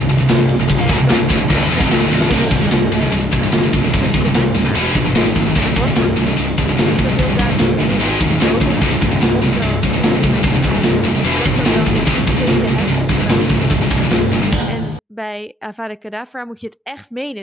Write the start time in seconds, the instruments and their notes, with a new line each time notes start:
0.01 distorted electric guitar C2
0.09 picked electric bass C1, distorted electric guitar C2, ride
0.18 picked electric bass C1, distorted electric guitar C2
0.28 picked electric bass C1, distorted electric guitar C2, snare, ride
0.38 picked electric bass C1, distorted electric guitar C2, snare
0.49 ride
0.58 picked electric bass C1, distorted electric guitar C2
0.68 picked electric bass C1, distorted electric guitar C2, kick, ride
0.78 picked electric bass C1, distorted electric guitar C2
0.88 picked electric bass G#1, distorted electric guitar G#2, kick, ride
0.98 picked electric bass C1, distorted electric guitar C2
1.09 picked electric bass C1, distorted electric guitar C2, snare, ride
1.19 picked electric bass C1, distorted electric guitar C2, snare
1.29 picked electric bass C#1, distorted electric guitar C#2, kick, ride
1.39 picked electric bass C1, distorted electric guitar C2
1.50 picked electric bass C#1, distorted electric guitar C#2, kick, ride
1.69 picked electric bass E1, distorted electric guitar E2, ride
1.80 picked electric bass F1, distorted electric guitar F2, kick
1.90 picked electric bass C#1, distorted electric guitar C#2, snare, ride
2.10 picked electric bass C1, distorted electric guitar C2, high tom
2.21 snare
2.30 picked electric bass C1, distorted electric guitar C2 G2 C3, kick, crash
2.41 distorted electric guitar C2 G2
2.51 picked electric bass C1, distorted electric guitar C2 G2, kick, ride
2.61 distorted electric guitar C2 G2
2.71 picked electric bass C1, distorted electric guitar C2 G2, snare, ride
2.92 picked electric bass C1, distorted electric guitar C2 G2, ride
3.02 distorted electric guitar C2 G2
3.11 picked electric bass C1, distorted electric guitar C2 G2, ride
3.32 picked electric bass C1, distorted electric guitar C2 G2, kick, ride
3.43 distorted electric guitar C2 G2
3.52 picked electric bass G1, distorted electric guitar C2 G2, snare, ride
3.63 distorted electric guitar C2 G2
3.73 picked electric bass C1, distorted electric guitar C2 G2, kick, ride
3.84 distorted electric guitar C2 G2
3.93 picked electric bass C1, distorted electric guitar C2 G2, kick, ride
4.04 distorted electric guitar C2 G2
4.14 picked electric bass C1, distorted electric guitar C2 G2, kick, ride
4.25 distorted electric guitar C2 G2
4.34 picked electric bass C1, distorted electric guitar C2 G2, snare, ride
4.55 picked electric bass C#1, distorted electric guitar C2 G2, ride
4.65 distorted electric guitar C2 G2
4.75 picked electric bass E1, distorted electric guitar E2 B2 E3, ride
4.95 picked electric bass G1, distorted electric guitar E2 B2, kick, ride
5.05 distorted electric guitar E2 B2
5.15 picked electric bass G#1, distorted electric guitar G#2 D#3 G#3, snare, ride
5.26 distorted electric guitar G#2 D#3
5.35 picked electric bass G#1, distorted electric guitar G#2 D#3, kick, ride
5.45 distorted electric guitar G#2 D#3
5.55 picked electric bass C1, distorted electric guitar C2 G2 C3, kick, ride
5.67 distorted electric guitar C2 G2
5.76 picked electric bass C1, distorted electric guitar C2 G2, kick, ride
5.87 distorted electric guitar C2 G2
5.96 picked electric bass C1, distorted electric guitar C2 G2, snare, ride
6.16 picked electric bass C1, distorted electric guitar C2 G2, ride
6.26 distorted electric guitar C2 G2
6.36 picked electric bass C1, distorted electric guitar C2 G2, ride
6.58 picked electric bass C1, distorted electric guitar C2 G2, kick, ride
6.68 distorted electric guitar C2 G2
6.77 picked electric bass G1, distorted electric guitar C2 G2, snare, ride
6.88 distorted electric guitar C2 G2
6.99 picked electric bass C1, distorted electric guitar C2 G2, kick, ride
7.09 distorted electric guitar C2 G2
7.19 picked electric bass C1, distorted electric guitar C2 G2, kick, ride
7.30 distorted electric guitar C2 G2
7.39 picked electric bass C1, distorted electric guitar C2 G2, kick, ride
7.51 distorted electric guitar C2 G2
7.59 picked electric bass C1, distorted electric guitar C2 G2, snare, ride
7.80 picked electric bass G1, distorted electric guitar C2 G2, ride
7.90 distorted electric guitar C2 G2
8.00 picked electric bass G#1, distorted electric guitar G#2 D#3 G#3, ride
8.20 picked electric bass D#1, distorted electric guitar G#2 D#3, kick, ride
8.31 distorted electric guitar G#2 D#3
8.40 picked electric bass C#1, distorted electric guitar C#2 G#2 C#3, snare, ride
8.50 distorted electric guitar C#2 G#2
8.60 picked electric bass A#1, distorted electric guitar C#2 G#2, kick, ride
8.70 distorted electric guitar C#2 G#2
8.81 picked electric bass C1, distorted electric guitar C2 G2 C3, kick, ride
8.91 distorted electric guitar C2 G2, snare
9.01 picked electric bass C1, distorted electric guitar C2 G2, kick, ride
9.11 distorted electric guitar C2 G2
9.21 picked electric bass C1, distorted electric guitar C2 G2, snare, ride
9.41 picked electric bass C1, distorted electric guitar C2 G2, ride
9.53 distorted electric guitar C2 G2
9.62 picked electric bass C1, distorted electric guitar C2 G2, ride
9.83 picked electric bass C1, distorted electric guitar C2 G2, kick, ride
9.93 distorted electric guitar C2 G2
10.02 picked electric bass G1, distorted electric guitar C2 G2, snare, ride
10.14 distorted electric guitar C2 G2
10.23 picked electric bass C1, distorted electric guitar C2 G2, kick, ride
10.33 distorted electric guitar C2 G2
10.43 picked electric bass C1, distorted electric guitar C2 G2, kick, ride
10.53 distorted electric guitar C2 G2
10.63 picked electric bass C1, distorted electric guitar C2 G2, kick, ride
10.73 distorted electric guitar C2 G2
10.83 picked electric bass C1, distorted electric guitar C2 G2, snare, ride
11.03 picked electric bass F1, distorted electric guitar C2 G2, ride
11.15 distorted electric guitar C2 G2
11.23 picked electric bass E1, distorted electric guitar E2 B2 E3, ride
11.44 picked electric bass G1, distorted electric guitar E2 B2, kick, ride
11.55 distorted electric guitar E2 B2
11.64 picked electric bass G#1, distorted electric guitar G#2 D#3 G#3, snare, ride
11.74 distorted electric guitar G#2 D#3
11.85 picked electric bass G#1, distorted electric guitar G#2 D#3, kick, ride
11.95 distorted electric guitar G#2 D#3
12.05 picked electric bass C1, distorted electric guitar C2 G2 C3, kick, ride
12.17 distorted electric guitar C2 G2, snare
12.27 picked electric bass C1, distorted electric guitar C2 G2, kick, ride
12.36 distorted electric guitar C2 G2
12.47 picked electric bass C1, distorted electric guitar C2 G2, snare, ride
12.67 picked electric bass C1, distorted electric guitar C2 G2, ride
12.78 distorted electric guitar C2 G2
12.87 picked electric bass C1, distorted electric guitar C2 G2, ride
13.09 picked electric bass C1, distorted electric guitar C2 G2, kick, ride
13.20 distorted electric guitar C2 G2
13.28 picked electric bass G1, distorted electric guitar C2 G2, snare, ride
13.41 distorted electric guitar C2 G2
13.49 picked electric bass C1, distorted electric guitar C2 G2, kick, ride
13.62 distorted electric guitar C2 G2
13.70 picked electric bass C1, distorted electric guitar C2 G2, kick, ride
13.81 distorted electric guitar C2 G2
13.90 picked electric bass C1, distorted electric guitar C2 G2, kick, ride
14.03 distorted electric guitar C2 G2
14.11 picked electric bass C1, distorted electric guitar C2 G2, snare, ride
14.31 picked electric bass G1, distorted electric guitar C2 G2, ride
14.42 distorted electric guitar C2 G2
14.53 kick, crash